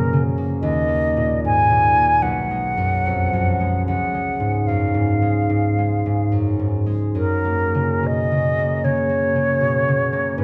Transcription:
0.00 0.66 F#2 soft
0.00 0.30 B2 soft
0.00 0.12 C#3 soft
0.00 0.36 A#3 soft
0.00 0.22 A#4 soft
0.13 0.66 C#3 soft
0.38 0.87 A#3 soft
0.62 2.25 D#2 soft
0.62 1.40 D#5 medium
0.88 1.95 A#3 soft
1.17 1.69 A#2 soft
1.45 1.89 G#2 soft
1.45 2.24 G#5 medium
1.71 2.25 A#2 soft
1.96 2.25 A#3 soft
2.22 3.89 B1 soft
2.22 3.86 F#5 soft
2.51 3.59 G#3 soft
2.77 3.32 F#2 soft
3.06 3.52 F2 soft
3.33 3.90 F#2 soft
3.61 4.13 G#3 soft
3.87 7.20 C#2 soft
3.87 4.68 F#5 soft
4.14 5.21 G#3 soft
4.40 4.93 G#2 soft
4.67 5.15 F#2 soft
4.67 6.33 F5 soft
4.94 5.48 G#2 soft
5.22 5.77 G#3 soft
5.49 6.05 G#2 soft
5.78 6.85 G#3 soft
6.06 6.58 G#2 soft
6.32 6.79 F#2 soft
6.59 7.19 G#2 soft
6.86 7.18 G#3 soft
7.15 10.43 F#2 soft
7.15 8.08 A#4 soft
7.45 8.57 A#3 soft
7.74 8.31 C#3 soft
8.03 8.50 B2 soft
8.03 8.85 D#5 soft
8.32 8.83 C#3 soft
8.59 9.08 A#3 soft
8.84 9.34 C#3 soft
8.84 10.38 C#5 soft
9.09 10.11 A#3 soft
9.36 9.87 C#3 soft
9.61 10.06 B2 soft
9.88 10.43 C#3 soft
10.13 10.43 A#3 soft
10.38 10.43 G#2 soft
10.38 10.43 B4 medium

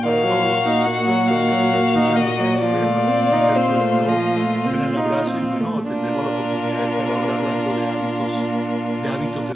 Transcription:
0.03 5.56 A#2 soft
0.03 0.26 D#3 soft
0.03 2.63 F#4 soft
0.03 0.87 F5 medium
0.24 0.46 F#3 soft
0.45 0.67 A#3 soft
0.66 0.88 D#4 soft
0.85 1.09 A#3 soft
0.85 1.30 F#5 medium
1.08 1.32 F#3 soft
1.28 1.54 D#3 soft
1.28 2.17 F5 medium
1.52 1.75 F#3 soft
1.74 1.97 A#3 soft
1.95 2.18 D#4 soft
2.16 2.41 A#3 soft
2.16 2.59 D#5 medium
2.39 2.60 F#3 soft
2.60 2.84 F3 soft
2.60 5.60 F4 soft
2.60 3.57 D5 medium
2.82 3.09 A3 soft
3.08 3.34 C4 soft
3.32 3.58 D#4 soft
3.56 3.82 C4 soft
3.56 4.10 C5 medium
3.81 4.09 A3 soft
4.07 4.38 F3 soft
4.07 4.65 D#5 soft
4.36 4.67 A3 soft
4.65 4.98 C4 soft
4.96 5.29 D#4 soft
5.27 5.62 C4 soft
5.61 5.91 A3 soft
5.91 9.53 A#2 soft
5.91 9.53 D4 soft
5.91 9.53 F4 soft
5.91 9.53 A#4 soft

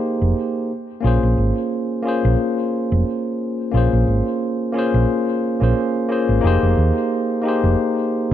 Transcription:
0.00 0.73 A#3 medium
0.00 0.73 D#4 medium
0.00 0.73 G4 medium
0.00 0.72 G#4 medium
0.00 0.72 C5 medium
0.22 0.32 F1 medium
1.01 1.17 A#1 medium
1.01 2.00 A#3 medium
1.01 2.01 C#4 medium
1.01 2.02 F4 medium
1.06 2.03 G#4 medium
1.06 2.03 C5 medium
1.23 1.33 A#1 medium
1.38 1.51 G#1 medium
2.02 3.69 A#3 medium
2.02 3.70 C#4 medium
2.02 3.71 F4 medium
2.07 3.71 G#4 medium
2.07 3.72 C5 medium
2.25 2.35 A#1 medium
2.92 3.02 F1 medium
3.71 3.87 A#1 medium
3.71 4.70 A#3 medium
3.71 4.71 C#4 medium
3.71 4.72 F4 medium
3.76 4.73 G#4 medium
3.76 4.73 C5 medium
3.93 4.03 A#1 medium
4.08 4.21 G#1 medium
4.72 5.56 A#3 medium
4.72 5.57 C#4 medium
4.72 5.58 F4 medium
4.77 5.59 G#4 medium
4.77 5.60 C5 loud
4.94 5.04 A#1 medium
5.60 5.72 A#1 medium
5.60 6.06 A#3 medium
5.60 6.06 C#4 medium
5.60 6.07 F4 medium
5.60 6.07 G#4 medium
5.60 6.08 C5 medium
6.09 6.39 A#3 medium
6.09 6.40 C#4 medium
6.09 6.40 F4 medium
6.09 6.41 G#4 medium
6.09 6.41 C5 medium
6.29 6.39 G#1 medium
6.41 6.57 F1 medium
6.41 7.40 A#3 medium
6.41 7.41 D#4 medium
6.41 7.42 G4 medium
6.45 7.42 G#4 medium
6.45 7.43 C5 loud
6.63 6.73 F1 medium
6.78 6.90 D#2 medium
7.42 8.34 A#3 medium
7.42 8.34 D#4 medium
7.42 8.34 G4 medium
7.47 8.34 G#4 medium
7.47 8.34 C5 medium
7.64 7.74 F1 medium

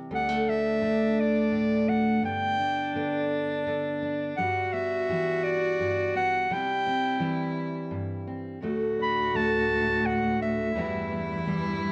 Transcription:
0.00 0.12 C3 medium
0.11 2.23 D2 medium
0.11 0.29 G3 medium
0.11 2.20 D4 medium
0.11 0.50 F#5 medium
0.29 0.81 A3 soft
0.48 1.87 F#4 medium
0.48 1.21 E5 medium
0.81 2.94 D3 medium
0.81 2.20 A3 medium
1.20 1.90 D5 medium
1.52 2.23 A2 medium
1.89 2.20 F#4 medium
1.89 2.24 F#5 medium
2.23 4.32 G2 medium
2.23 2.96 B3 medium
2.23 4.40 D4 loud
2.23 3.27 G5 loud
2.60 4.01 D4 medium
2.96 3.66 D3 medium
2.96 4.33 B3 medium
3.67 4.33 D3 medium
4.02 4.33 D4 medium
4.37 5.78 G2 medium
4.37 5.10 G3 medium
4.37 6.52 F#4 loud
4.37 4.74 F#5 loud
4.73 6.14 B3 medium
4.73 5.45 E5 medium
5.09 6.46 E3 medium
5.09 6.50 G3 medium
5.43 6.14 D5 medium
5.80 6.46 G2 medium
6.15 6.46 B3 medium
6.15 6.54 F#5 medium
6.50 7.21 C3 medium
6.50 7.19 G3 medium
6.50 8.27 E4 medium
6.50 7.58 G5 loud
6.86 8.26 C4 medium
7.20 8.58 E3 medium
7.20 8.62 G3 medium
7.91 8.58 G2 medium
8.27 8.58 C4 medium
8.62 10.40 D2 medium
8.62 10.73 D2 medium
8.62 10.73 A2 medium
8.62 9.34 A3 medium
8.62 10.71 F#4 loud
8.99 10.72 D4 medium
8.99 9.37 B5 loud
9.34 10.75 D3 medium
9.34 10.72 A3 medium
9.34 10.07 A5 loud
10.06 10.41 F#5 medium
10.41 10.75 D2 medium
10.41 11.43 E5 medium
10.75 11.92 E2 medium
10.75 11.92 G2 medium
10.75 11.46 E3 medium
10.75 11.92 E3 medium
10.75 11.48 G3 medium
10.75 11.11 B3 medium
10.75 11.92 E4 loud
10.75 11.92 F#4 medium
11.12 11.92 B3 medium
11.47 11.92 E3 medium
11.47 11.92 G3 medium

